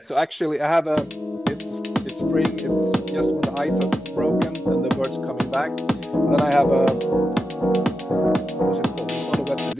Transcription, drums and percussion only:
0.98 kick loud
0.98 closed hi-hat medium
1.11 closed hi-hat soft
1.47 kick loud
1.47 closed hi-hat medium
1.60 closed hi-hat soft
1.85 closed hi-hat soft
1.96 kick loud
1.96 closed hi-hat medium
2.09 closed hi-hat soft
2.45 kick loud
2.45 closed hi-hat medium
2.58 closed hi-hat medium
2.94 kick loud
2.94 closed hi-hat medium
3.08 closed hi-hat soft
3.43 kick loud
3.43 closed hi-hat medium
3.57 closed hi-hat soft
3.81 closed hi-hat soft
3.93 kick loud
3.93 closed hi-hat medium
4.06 closed hi-hat soft
4.42 kick loud
4.42 closed hi-hat medium
4.55 closed hi-hat soft
4.91 kick loud
4.91 closed hi-hat medium
5.04 closed hi-hat soft
5.40 kick loud
5.40 closed hi-hat medium
5.54 closed hi-hat soft
5.78 closed hi-hat soft
5.89 kick loud
5.89 closed hi-hat medium
6.03 closed hi-hat soft
6.38 kick loud
6.38 closed hi-hat medium
6.52 closed hi-hat soft
6.88 kick loud
6.88 closed hi-hat medium
7.01 closed hi-hat soft
7.37 kick loud
7.37 closed hi-hat medium
7.50 closed hi-hat soft
7.75 closed hi-hat soft
7.86 kick loud
7.86 closed hi-hat medium
7.99 closed hi-hat soft
8.35 kick loud
8.35 closed hi-hat medium
8.49 closed hi-hat soft
8.84 kick loud
8.84 closed hi-hat medium
8.98 closed hi-hat soft
9.09 open hi-hat loud
9.34 kick loud
9.34 closed hi-hat medium
9.47 closed hi-hat soft
9.58 open hi-hat medium

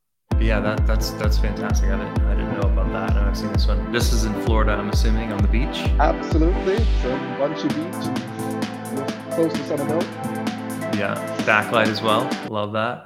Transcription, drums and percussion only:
0.31 kick loud
0.78 kick loud
1.24 kick loud
1.70 kick loud
2.16 kick loud
2.62 kick loud
3.08 kick loud
3.55 kick loud
4.01 kick loud
4.47 kick loud
4.93 kick loud
5.39 kick loud
5.85 kick loud
6.31 kick loud
6.78 kick loud
7.70 kick loud
7.70 snare soft
7.70 closed hi-hat medium
7.81 closed hi-hat soft
7.93 open hi-hat medium
8.04 closed hi-hat medium
8.16 kick loud
8.16 snare soft
8.16 closed hi-hat medium
8.28 closed hi-hat soft
8.39 open hi-hat loud
8.51 closed hi-hat medium
8.62 kick loud
8.62 snare soft
8.62 closed hi-hat medium
8.74 closed hi-hat soft
8.85 open hi-hat loud
8.97 closed hi-hat medium
9.08 kick loud
9.08 snare soft
9.08 closed hi-hat soft
9.20 closed hi-hat soft
9.31 open hi-hat medium
9.43 closed hi-hat soft
9.54 kick loud
9.54 snare medium
9.54 closed hi-hat medium
9.66 closed hi-hat soft
9.78 open hi-hat loud
9.89 closed hi-hat medium
10.01 kick loud
10.01 snare medium
10.01 closed hi-hat medium
10.12 closed hi-hat soft
10.24 open hi-hat medium
10.35 closed hi-hat medium
10.47 kick loud
10.47 snare medium
10.47 closed hi-hat medium
10.58 closed hi-hat soft
10.70 open hi-hat loud
10.81 closed hi-hat medium
10.93 kick loud
10.93 snare medium
10.93 closed hi-hat soft
11.04 closed hi-hat soft
11.16 open hi-hat medium
11.28 closed hi-hat soft
11.39 kick loud
11.39 snare medium
11.39 closed hi-hat soft
11.51 closed hi-hat soft
11.62 open hi-hat loud
11.74 closed hi-hat medium
11.85 kick loud
11.85 snare medium
11.85 closed hi-hat soft
11.97 closed hi-hat soft
12.08 open hi-hat medium
12.20 closed hi-hat medium
12.31 kick loud
12.31 snare medium
12.31 closed hi-hat soft
12.43 closed hi-hat soft

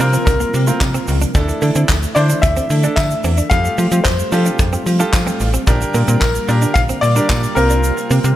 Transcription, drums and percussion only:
0.00 open hi-hat medium
0.00 shaker medium
0.13 closed hi-hat medium
0.13 shaker medium
0.27 kick loud
0.27 closed hi-hat medium
0.27 shaker medium
0.40 closed hi-hat medium
0.40 shaker medium
0.54 open hi-hat medium
0.54 shaker medium
0.67 closed hi-hat medium
0.67 shaker medium
0.81 kick loud
0.81 snare medium
0.81 clap loud
0.81 tambourine medium
0.81 shaker medium
0.95 closed hi-hat medium
0.95 shaker medium
1.08 open hi-hat medium
1.08 shaker medium
1.21 closed hi-hat soft
1.21 shaker medium
1.35 kick loud
1.35 closed hi-hat medium
1.35 shaker medium
1.49 closed hi-hat medium
1.49 shaker medium
1.62 open hi-hat medium
1.62 shaker medium
1.75 closed hi-hat soft
1.75 shaker medium
1.89 kick loud
1.89 snare medium
1.89 clap loud
1.89 tambourine medium
1.89 shaker medium
2.03 closed hi-hat medium
2.03 shaker medium
2.16 open hi-hat medium
2.16 shaker soft
2.30 closed hi-hat medium
2.30 shaker medium
2.43 kick loud
2.43 closed hi-hat medium
2.43 shaker medium
2.57 closed hi-hat medium
2.57 shaker medium
2.70 open hi-hat medium
2.70 shaker medium
2.84 closed hi-hat medium
2.84 shaker medium
2.97 kick loud
2.97 snare loud
2.97 clap loud
2.97 tambourine medium
2.97 shaker medium
3.11 closed hi-hat medium
3.11 shaker medium
3.24 open hi-hat medium
3.24 shaker medium
3.38 closed hi-hat soft
3.38 shaker medium
3.51 kick loud
3.51 closed hi-hat medium
3.51 shaker medium
3.65 closed hi-hat medium
3.65 shaker medium
3.78 open hi-hat medium
3.78 shaker soft
3.92 closed hi-hat soft
3.92 shaker medium
4.05 kick loud
4.05 snare medium
4.05 clap loud
4.05 closed hi-hat medium
4.05 tambourine medium
4.05 shaker medium
4.19 closed hi-hat medium
4.19 shaker medium
4.32 open hi-hat medium
4.32 shaker soft
4.46 closed hi-hat medium
4.46 shaker medium
4.59 kick loud
4.59 closed hi-hat medium
4.59 shaker medium
4.73 closed hi-hat medium
4.73 shaker medium
4.86 open hi-hat medium
4.86 shaker medium
5.00 closed hi-hat medium
5.00 shaker medium
5.13 kick loud
5.13 snare loud
5.13 clap loud
5.13 tambourine medium
5.13 shaker medium
5.27 closed hi-hat medium
5.27 shaker medium
5.40 open hi-hat medium
5.40 shaker medium
5.54 closed hi-hat soft
5.54 shaker medium
5.67 kick loud
5.67 closed hi-hat medium
5.67 shaker medium
5.81 closed hi-hat medium
5.81 shaker medium
5.94 open hi-hat medium
5.94 shaker medium
6.08 closed hi-hat soft
6.08 shaker medium
6.21 kick loud
6.21 snare medium
6.21 clap loud
6.21 closed hi-hat medium
6.21 tambourine medium
6.21 shaker medium
6.35 closed hi-hat medium
6.35 shaker medium
6.48 open hi-hat medium
6.48 shaker medium
6.62 closed hi-hat medium
6.62 shaker medium
6.76 kick loud
6.76 closed hi-hat medium
6.76 shaker medium
6.89 closed hi-hat medium
6.89 shaker medium
7.03 open hi-hat medium
7.03 shaker medium
7.16 closed hi-hat medium
7.16 shaker medium
7.30 kick loud
7.30 snare medium
7.30 clap loud
7.30 tambourine medium
7.30 shaker medium
7.43 closed hi-hat medium
7.43 shaker medium
7.56 open hi-hat medium
7.56 shaker medium
7.70 closed hi-hat soft
7.70 shaker medium
7.84 closed hi-hat medium
7.84 shaker medium
7.98 closed hi-hat medium
7.98 shaker medium
8.11 open hi-hat medium
8.11 shaker medium
8.24 closed hi-hat medium
8.24 shaker medium

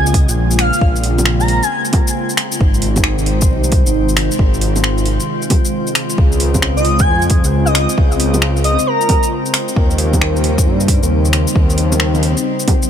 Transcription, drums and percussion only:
0.06 shaker soft
0.14 kick loud
0.14 open hi-hat medium
0.29 shaker medium
0.51 shaker soft
0.59 finger snap loud
0.59 open hi-hat medium
0.73 shaker medium
0.81 kick loud
0.96 shaker soft
1.04 open hi-hat medium
1.18 low bongo medium
1.18 shaker medium
1.26 finger snap loud
1.40 shaker soft
1.48 open hi-hat medium
1.63 shaker medium
1.85 shaker soft
1.93 kick loud
1.93 open hi-hat medium
1.93 low bongo medium
2.07 shaker medium
2.29 shaker soft
2.37 finger snap loud
2.37 open hi-hat medium
2.52 shaker medium
2.61 kick loud
2.74 shaker soft
2.82 open hi-hat medium
2.96 kick medium
2.96 low bongo medium
2.96 shaker medium
3.04 finger snap loud
3.19 shaker soft
3.26 open hi-hat medium
3.41 kick loud
3.41 shaker medium
3.64 shaker soft
3.72 kick loud
3.72 open hi-hat medium
3.86 shaker medium
4.09 shaker soft
4.17 finger snap loud
4.17 open hi-hat medium
4.31 shaker medium
4.39 kick loud
4.54 shaker soft
4.61 open hi-hat medium
4.76 low bongo soft
4.76 shaker medium
4.84 finger snap loud
4.98 shaker soft
5.06 open hi-hat medium
5.20 shaker medium
5.42 shaker soft
5.50 kick loud
5.50 open hi-hat medium
5.50 low bongo medium
5.65 shaker medium
5.87 shaker soft
5.95 finger snap loud
5.95 open hi-hat medium
6.10 shaker medium
6.18 kick loud
6.32 shaker soft
6.40 open hi-hat medium
6.54 kick medium
6.54 low bongo soft
6.54 shaker medium
6.62 finger snap loud
6.77 shaker soft
6.85 open hi-hat medium
6.99 kick loud
6.99 shaker medium
7.22 shaker soft
7.30 kick loud
7.30 open hi-hat medium
7.44 shaker medium
7.67 shaker soft
7.75 finger snap loud
7.75 open hi-hat medium
7.89 shaker medium
7.98 kick loud
8.12 shaker soft
8.20 open hi-hat medium
8.34 low bongo medium
8.34 shaker medium
8.42 finger snap loud
8.57 shaker soft
8.64 open hi-hat medium
8.79 shaker medium
9.01 shaker soft
9.09 kick loud
9.09 open hi-hat medium
9.09 low bongo medium
9.23 shaker medium
9.46 shaker soft
9.54 finger snap loud
9.54 open hi-hat medium
9.68 shaker medium
9.76 kick loud
9.91 shaker soft
9.98 open hi-hat medium
10.13 kick medium
10.13 low bongo medium
10.13 shaker medium
10.22 finger snap loud
10.36 shaker soft
10.44 open hi-hat medium
10.58 kick loud
10.58 shaker medium
10.80 shaker soft
10.88 kick loud
10.88 open hi-hat medium
11.03 shaker medium
11.25 shaker soft
11.33 finger snap loud
11.33 open hi-hat medium
11.47 shaker medium
11.56 kick loud
11.70 shaker soft
11.78 open hi-hat medium
11.92 low bongo medium
11.92 shaker medium
12.00 finger snap loud
12.15 low bongo soft
12.15 shaker soft
12.23 open hi-hat medium
12.37 shaker medium
12.60 shaker soft
12.68 kick loud
12.68 open hi-hat medium
12.68 low bongo medium
12.82 shaker medium

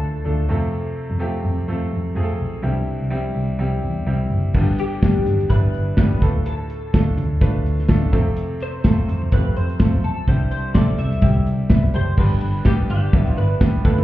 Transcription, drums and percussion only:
4.54 kick medium
4.54 crash medium
4.78 closed hi-hat medium
5.02 kick medium
5.02 snare loud
5.02 closed hi-hat medium
5.26 closed hi-hat medium
5.26 floor tom medium
5.40 closed hi-hat soft
5.50 kick medium
5.50 closed hi-hat medium
5.74 closed hi-hat soft
5.97 kick loud
5.97 snare loud
5.97 closed hi-hat medium
6.11 floor tom medium
6.22 kick medium
6.22 closed hi-hat medium
6.46 closed hi-hat medium
6.70 closed hi-hat medium
6.94 kick medium
6.94 snare loud
6.94 closed hi-hat medium
7.18 closed hi-hat medium
7.18 floor tom medium
7.41 kick medium
7.41 closed hi-hat medium
7.66 closed hi-hat soft
7.79 snare soft
7.88 kick loud
7.88 snare loud
7.88 closed hi-hat medium
8.02 floor tom medium
8.13 kick loud
8.13 closed hi-hat medium
8.37 closed hi-hat medium
8.60 closed hi-hat medium
8.84 kick medium
8.84 snare loud
8.84 closed hi-hat medium
9.09 closed hi-hat medium
9.09 floor tom medium
9.22 floor tom medium
9.32 kick loud
9.32 closed hi-hat medium
9.56 closed hi-hat medium
9.70 closed hi-hat soft
9.79 kick loud
9.79 snare medium
9.79 closed hi-hat medium
9.93 floor tom medium
10.04 closed hi-hat medium
10.28 kick medium
10.28 closed hi-hat medium
10.52 closed hi-hat medium
10.74 kick loud
10.74 snare loud
10.74 closed hi-hat medium
10.98 closed hi-hat medium
10.98 floor tom medium
11.13 closed hi-hat medium
11.22 kick loud
11.22 closed hi-hat medium
11.47 closed hi-hat medium
11.70 kick loud
11.70 snare loud
11.70 closed hi-hat medium
11.83 floor tom medium
11.94 closed hi-hat medium
12.17 kick loud
12.17 crash medium
12.41 ride medium
12.65 kick loud
12.65 snare loud
12.65 ride medium
12.90 ride medium
13.13 kick loud
13.13 ride medium
13.27 ride soft
13.38 ride soft
13.61 kick loud
13.61 snare loud
13.61 ride medium
13.85 kick loud
13.85 ride medium
13.98 floor tom medium

